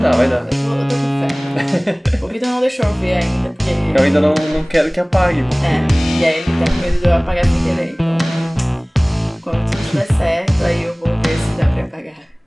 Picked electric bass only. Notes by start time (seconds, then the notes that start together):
Already playing: E2
0.51 C#3
2.83 B1
3.60 G#1
3.98 F#2
5.13 A1
5.32 B1
5.51 C#2
5.71 D#2
5.90 E2
6.47 E2
7.05 E2
7.43 E2
7.99 E3
8.56 B1
8.96 A1
9.53 A1
10.10 A1
10.48 A1
11.05 A1
11.62 B1